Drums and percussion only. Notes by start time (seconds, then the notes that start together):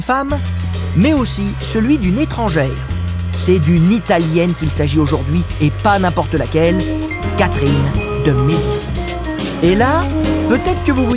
0.30 kick, ride
0.59 ride
0.73 hi-hat pedal, ride
1.03 ride
1.17 kick, ride
1.46 ride
1.60 hi-hat pedal, ride
1.89 ride
2.03 kick, ride
2.33 ride
2.47 hi-hat pedal, ride
2.76 ride
2.90 kick, ride
3.19 ride
3.33 hi-hat pedal, ride
3.62 ride
3.76 kick, ride
4.06 ride
4.20 hi-hat pedal, ride
4.49 ride
4.63 kick, ride
4.92 ride
5.06 hi-hat pedal, ride
5.35 ride
5.50 kick, ride
5.79 ride
5.93 hi-hat pedal, ride
6.22 ride
6.36 kick, ride
6.65 ride
6.80 hi-hat pedal, ride
7.08 ride
7.22 kick, ride
7.52 ride
7.66 snare, hi-hat pedal, ride
7.94 kick, ride
8.38 ride
8.52 snare, hi-hat pedal, ride
8.81 ride
8.95 kick, ride
9.24 ride
9.38 snare, hi-hat pedal, ride
9.67 ride
9.81 kick, ride
10.09 ride
10.24 snare, hi-hat pedal, ride
10.53 ride
10.67 kick, ride
10.96 ride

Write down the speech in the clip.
femme, mais aussi celui d'une étrangère. C'est d'une Italienne qu'il s'agit aujourd'hui et pas n'importe laquelle, Catherine de Médicis. Et là, peut-être que vous vous